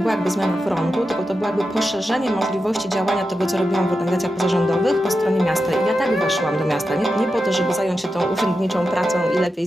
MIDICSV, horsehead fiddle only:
0, 0, Header, 1, 2, 480
1, 0, Start_track
1, 0, Tempo, 661521
1, 320, Time_signature, 4, 2, 24, 8
1, 6868, End_track
2, 0, Start_track
2, 0, Title_t, "Horsehead fiddle"
2, 0, Program_c, 0, 110
2, 42, Note_on_c, 0, 62, 78
2, 287, Note_off_c, 0, 62, 0
2, 291, Note_on_c, 0, 62, 82
2, 513, Note_off_c, 0, 62, 0
2, 517, Note_on_c, 0, 60, 71
2, 757, Note_on_c, 0, 62, 66
2, 767, Note_off_c, 0, 60, 0
2, 1739, Note_off_c, 0, 62, 0
2, 2485, Note_on_c, 0, 65, 71
2, 3174, Note_off_c, 0, 65, 0
2, 3201, Note_on_c, 0, 67, 90
2, 3682, Note_on_c, 0, 69, 85
2, 3693, Note_off_c, 0, 67, 0
2, 3922, Note_on_c, 0, 72, 89
2, 3933, Note_off_c, 0, 69, 0
2, 4147, Note_off_c, 0, 72, 0
2, 4151, Note_on_c, 0, 72, 89
2, 4386, Note_on_c, 0, 74, 84
2, 4397, Note_off_c, 0, 72, 0
2, 4638, Note_on_c, 0, 72, 64
2, 4649, Note_off_c, 0, 74, 0
2, 4693, Note_on_c, 0, 74, 56
2, 4704, Note_off_c, 0, 72, 0
2, 4746, Note_on_c, 0, 72, 61
2, 4756, Note_off_c, 0, 74, 0
2, 4795, Note_on_c, 0, 74, 59
2, 4806, Note_off_c, 0, 72, 0
2, 4861, Note_on_c, 0, 72, 58
2, 4872, Note_off_c, 0, 74, 0
2, 4917, Note_on_c, 0, 74, 63
2, 4928, Note_off_c, 0, 72, 0
2, 4991, Note_on_c, 0, 72, 61
2, 5002, Note_off_c, 0, 74, 0
2, 5041, Note_on_c, 0, 74, 67
2, 5052, Note_off_c, 0, 72, 0
2, 5093, Note_on_c, 0, 72, 64
2, 5104, Note_off_c, 0, 74, 0
2, 5162, Note_on_c, 0, 74, 65
2, 5173, Note_off_c, 0, 72, 0
2, 5224, Note_on_c, 0, 72, 64
2, 5235, Note_off_c, 0, 74, 0
2, 5283, Note_on_c, 0, 74, 66
2, 5294, Note_off_c, 0, 72, 0
2, 5333, Note_on_c, 0, 72, 86
2, 5344, Note_off_c, 0, 74, 0
2, 5591, Note_off_c, 0, 72, 0
2, 6316, Note_on_c, 0, 72, 88
2, 6868, Note_off_c, 0, 72, 0
2, 6868, End_track
0, 0, End_of_file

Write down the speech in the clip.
była jakby zmiana frontu, tylko to było jakby poszerzenie możliwości działania tego, co robiłam w organizacjach pozarządowych po stronie miasta. I ja tak weszłam do miasta, nie, nie po to, żeby zająć się tą urzędniczą pracą i lepiej